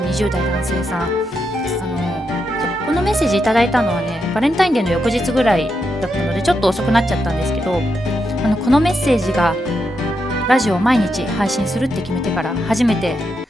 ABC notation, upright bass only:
X:1
M:3/4
L:1/8
Q:"Swing" 1/4=187
K:Gm
V:1 name="Upright bass" clef=bass
C,,6 | D,,2 B,,,2 A,,,2 | G,,,6 | [K:Cm] C,,2 G,,,2 A,,,2 |
B,,,6 | F,,,6 | G,,,2 A,,,2 =B,,,2 | C,,6 |
A,,,6 | A,,,6 | G,,,6 | [K:Gm] G,,,6 |
F,,,6 | A,,,6 |]